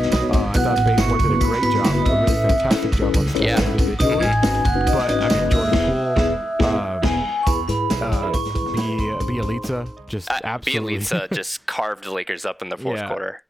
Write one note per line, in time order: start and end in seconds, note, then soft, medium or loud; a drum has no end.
0.00 0.30 D#5 medium
0.00 0.29 D#6 medium
0.00 snare soft
0.11 0.20 B1 medium
0.11 0.24 D#4 medium
0.11 0.25 F#4 medium
0.11 0.25 B4 medium
0.11 0.25 D#5 medium
0.11 snare loud
0.11 ride medium
0.11 tambourine loud
0.21 0.41 B3 medium
0.21 0.41 D#4 medium
0.21 0.41 F#4 medium
0.21 0.41 C#5 medium
0.33 0.42 G#1 medium
0.33 kick medium
0.33 ride medium
0.33 tambourine medium
0.44 0.53 A1 medium
0.54 0.72 B1 loud
0.54 0.80 B3 medium
0.54 0.80 E4 medium
0.54 0.80 F#4 medium
0.54 0.80 B4 medium
0.54 1.01 F#5 loud
0.54 0.96 F#6 medium
0.54 kick loud
0.54 ride medium
0.54 tambourine medium
0.76 0.93 A1 loud
0.76 ride medium
0.76 tambourine medium
0.87 ride soft
0.97 1.15 G#1 loud
0.97 1.17 B3 medium
0.97 1.17 E4 medium
0.97 1.11 E4 medium
0.97 1.17 F#4 medium
0.97 1.11 F#4 medium
0.97 1.17 A4 medium
0.97 1.11 B4 medium
0.97 1.11 E5 medium
0.97 1.44 C#6 loud
0.97 1.39 C#7 medium
0.97 snare loud
0.97 ride medium
0.97 tambourine medium
1.09 ride soft
1.19 1.37 F#1 medium
1.19 kick medium
1.19 ride medium
1.19 tambourine medium
1.29 1.49 B3 medium
1.29 1.49 E4 medium
1.29 1.49 F#4 medium
1.29 1.49 B4 medium
1.41 1.52 B5 loud
1.41 1.50 B6 medium
1.41 kick loud
1.41 ride medium
1.41 tambourine loud
1.51 muted upright bass stroke soft
1.51 snare soft
1.62 1.80 G#1 medium
1.62 1.82 B3 medium
1.62 1.82 E4 medium
1.62 1.82 F#4 medium
1.62 1.82 B4 medium
1.62 2.01 B5 loud
1.62 1.97 B6 medium
1.62 ride medium
1.62 tambourine medium
1.74 snare soft
1.84 2.02 F#1 medium
1.84 1.97 E4 medium
1.84 1.97 F#4 medium
1.84 1.98 B4 medium
1.84 1.98 E5 medium
1.84 snare loud
1.84 ride medium
1.84 tambourine loud
1.94 2.14 B3 medium
1.94 2.14 E4 medium
1.94 2.14 F#4 medium
1.94 2.14 B4 medium
1.94 2.05 D#6 medium
2.01 2.07 D#5 medium
2.05 2.23 G#1 medium
2.05 2.68 E5 medium
2.05 2.67 E6 medium
2.05 kick medium
2.05 ride medium
2.05 tambourine medium
2.27 2.45 A1 loud
2.27 2.53 C#4 medium
2.27 2.53 E4 medium
2.27 2.53 A4 medium
2.27 2.53 B4 medium
2.27 kick loud
2.27 ride medium
2.27 tambourine loud
2.49 2.67 G#1 medium
2.49 kick medium
2.49 ride medium
2.49 tambourine medium
2.60 ride soft
2.70 2.90 C#4 medium
2.70 2.83 C#4 medium
2.70 2.90 E4 medium
2.70 2.84 E4 loud
2.70 2.90 A4 medium
2.70 2.90 B4 medium
2.70 2.84 B4 medium
2.70 2.84 E5 loud
2.70 snare loud
2.70 ride medium
2.70 tambourine loud
2.81 muted upright bass stroke medium
2.81 ride soft
2.92 3.10 A1 loud
2.92 kick medium
2.92 ride medium
2.92 tambourine medium
3.02 3.22 C#4 loud
3.02 3.22 E4 medium
3.02 3.22 A4 loud
3.02 3.22 B4 loud
3.14 3.31 C#2 loud
3.14 kick loud
3.14 ride medium
3.14 tambourine loud
3.26 snare soft
3.35 3.53 A1 medium
3.35 3.54 C#4 medium
3.35 3.54 E4 medium
3.35 3.54 A4 medium
3.35 3.54 B4 loud
3.35 3.55 C#5 medium
3.35 ride medium
3.35 tambourine medium
3.56 3.66 A1 loud
3.56 3.70 C#4 medium
3.56 3.70 E4 medium
3.56 3.70 B4 loud
3.56 3.71 E5 medium
3.56 3.97 F#5 medium
3.56 snare loud
3.56 ride medium
3.56 tambourine loud
3.67 3.87 C#4 medium
3.67 3.87 E4 medium
3.67 3.87 A4 medium
3.67 3.87 B4 medium
3.78 3.87 G#1 medium
3.78 kick loud
3.78 ride medium
3.78 tambourine medium
3.88 3.98 A1 medium
3.99 4.17 B1 loud
3.99 4.25 C#4 medium
3.99 4.25 D#4 medium
3.99 4.26 F#4 medium
3.99 4.26 B4 medium
3.99 4.23 D#5 loud
3.99 4.20 D#6 medium
3.99 kick loud
3.99 ride medium
3.99 tambourine loud
4.21 4.39 A1 loud
4.21 4.67 G#5 loud
4.21 4.61 G#6 loud
4.21 ride medium
4.21 tambourine medium
4.32 ride soft
4.42 4.61 G#1 medium
4.42 4.62 C#4 medium
4.42 4.56 C#4 medium
4.42 4.62 D#4 medium
4.42 4.63 F#4 medium
4.42 4.56 F#4 medium
4.42 4.62 B4 medium
4.42 4.56 B4 loud
4.42 4.57 D#5 loud
4.42 snare loud
4.42 ride medium
4.42 tambourine loud
4.55 ride soft
4.65 4.82 F#1 loud
4.65 4.89 F#5 medium
4.65 4.85 F#6 medium
4.65 kick medium
4.65 ride medium
4.65 tambourine medium
4.75 4.95 C#4 medium
4.75 4.95 D#4 medium
4.75 4.95 F#4 medium
4.75 4.95 B4 medium
4.87 5.09 D#5 loud
4.87 5.07 D#6 medium
4.87 kick loud
4.87 ride medium
4.87 tambourine loud
4.97 muted upright bass stroke medium
4.97 snare soft
5.08 5.25 G#1 medium
5.08 5.28 C#4 medium
5.08 5.27 D#4 medium
5.08 5.28 F#4 medium
5.08 5.28 B4 medium
5.08 5.54 D#5 loud
5.08 5.49 D#6 medium
5.08 ride medium
5.08 tambourine medium
5.20 snare soft
5.29 5.47 F#1 medium
5.29 5.43 C#4 medium
5.29 5.43 F#4 loud
5.29 5.43 B4 medium
5.29 5.43 D#5 loud
5.29 snare loud
5.29 ride medium
5.29 tambourine loud
5.40 5.60 C#4 medium
5.40 5.60 D#4 medium
5.40 5.60 F#4 medium
5.40 5.60 B4 medium
5.51 5.69 D#2 loud
5.51 7.00 E5 medium
5.51 5.72 E6 medium
5.51 kick loud
5.51 open hi-hat medium
5.51 ride medium
5.51 tambourine medium
5.72 5.88 E1 loud
5.72 5.87 B3 loud
5.72 5.87 E4 loud
5.72 5.88 E4 loud
5.72 5.87 G#4 loud
5.72 5.88 G#4 loud
5.72 5.87 B4 medium
5.72 5.88 B4 loud
5.72 5.89 E5 medium
5.72 kick loud
5.72 snare loud
5.72 crash medium
6.16 6.31 E1 loud
6.16 6.31 B3 medium
6.16 6.31 E4 loud
6.16 6.31 E4 medium
6.16 6.31 G#4 loud
6.16 6.32 B4 loud
6.16 6.32 E5 loud
6.16 kick loud
6.16 snare medium
6.59 6.74 E1 loud
6.59 6.74 B3 medium
6.59 6.74 E4 medium
6.59 6.74 E4 loud
6.59 6.74 G#4 medium
6.59 6.75 G#4 medium
6.59 6.75 B4 medium
6.59 6.75 E5 medium
6.59 kick loud
6.59 snare loud
7.02 7.18 E1 loud
7.02 7.18 B3 medium
7.02 7.17 E4 loud
7.02 7.18 E4 medium
7.02 7.18 G#4 medium
7.02 7.18 G#4 loud
7.02 7.18 B4 medium
7.02 7.19 E5 medium
7.02 7.43 G#5 medium
7.02 kick loud
7.02 snare loud
7.02 crash medium
7.43 7.64 E2 loud
7.43 7.59 E4 medium
7.43 7.59 G#4 medium
7.43 7.60 B4 medium
7.43 7.67 B5 medium
7.43 7.48 C#6 medium
7.43 kick loud
7.43 closed hi-hat medium
7.43 tambourine loud
7.49 7.69 B5 loud
7.68 7.85 G#2 medium
7.68 7.88 E4 medium
7.68 7.88 G#4 medium
7.68 7.88 B4 medium
7.68 8.29 B5 medium
7.68 8.36 B5 loud
7.68 closed hi-hat medium
7.68 tambourine medium
7.90 8.07 B1 medium
7.90 8.03 E4 medium
7.90 8.03 G#4 medium
7.90 8.03 B4 medium
7.90 8.04 E5 medium
7.90 snare loud
7.90 closed hi-hat medium
7.90 tambourine loud
8.01 8.20 E4 medium
8.01 8.20 G#4 medium
8.01 8.20 C#5 medium
8.12 8.29 E3 loud
8.12 kick medium
8.12 closed hi-hat medium
8.12 tambourine soft
8.22 8.33 E4 soft
8.22 8.33 G#4 medium
8.22 8.33 B4 medium
8.22 8.32 E5 medium
8.33 8.60 G#2 loud
8.33 8.46 E4 medium
8.33 8.46 G#4 medium
8.33 8.46 B4 medium
8.33 8.74 C#6 medium
8.33 8.79 C#6 loud
8.33 kick loud
8.33 closed hi-hat medium
8.33 tambourine loud
8.45 snare soft
8.45 closed hi-hat medium
8.54 8.74 E4 medium
8.54 8.74 G#4 medium
8.54 8.74 B4 medium
8.54 kick medium
8.54 closed hi-hat medium
8.54 tambourine medium
8.66 8.83 E2 loud
8.66 snare soft
8.76 8.89 E4 medium
8.76 8.90 G#4 medium
8.76 8.90 B4 medium
8.76 8.90 E5 loud
8.76 8.97 B5 medium
8.76 9.00 B5 loud
8.76 snare loud
8.76 closed hi-hat medium
8.76 tambourine loud
8.87 9.07 E4 medium
8.87 9.07 G#4 medium
8.87 9.07 B4 medium
8.98 9.07 E2 medium
8.98 10.26 C6 medium
8.98 kick medium
8.98 closed hi-hat medium
8.98 tambourine medium
9.09 9.18 F#1 medium
9.20 9.55 G#1 loud
9.20 9.33 D#4 medium
9.20 9.34 G#4 medium
9.20 9.33 C5 medium
9.20 kick medium
9.20 closed hi-hat medium
9.20 tambourine loud
9.42 9.62 D#4 medium
9.42 9.62 G#4 medium
9.42 9.62 C5 medium
9.42 kick medium
9.42 closed hi-hat medium
9.42 tambourine medium
9.63 9.90 G#1 loud
9.63 9.77 D#4 medium
9.63 9.77 G#4 medium
9.63 9.77 C5 medium
9.63 9.77 D#5 medium
9.63 snare loud
9.63 closed hi-hat medium
9.63 tambourine loud
9.75 9.94 D#4 medium
9.75 9.95 G#4 medium
9.75 9.95 C5 loud
9.86 kick medium
9.86 closed hi-hat medium
9.86 tambourine soft
9.97 10.05 C2 medium
9.97 10.07 D#4 medium
9.97 10.07 G#4 medium
9.97 10.07 C5 medium
9.97 10.07 D#5 medium
10.07 10.20 D#4 medium
10.07 10.21 G#4 medium
10.07 10.21 D#5 medium
10.07 kick loud
10.07 closed hi-hat medium
10.07 tambourine medium
10.18 muted upright bass stroke soft
10.29 10.47 C2 medium
10.29 10.49 D#4 medium
10.29 10.49 G#4 medium
10.29 10.49 C5 loud
10.29 kick medium
10.29 closed hi-hat medium
10.29 tambourine medium
10.50 10.68 E1 loud
10.50 10.64 D#4 medium
10.50 10.64 G#4 medium
10.50 10.64 C5 medium
10.50 10.65 D#5 medium
10.50 tambourine loud
10.62 10.81 D#4 medium
10.62 10.82 G#4 medium
10.62 10.82 C5 medium
10.62 snare medium
10.72 10.90 F#1 medium
10.72 snare loud
10.72 tambourine medium
10.84 snare medium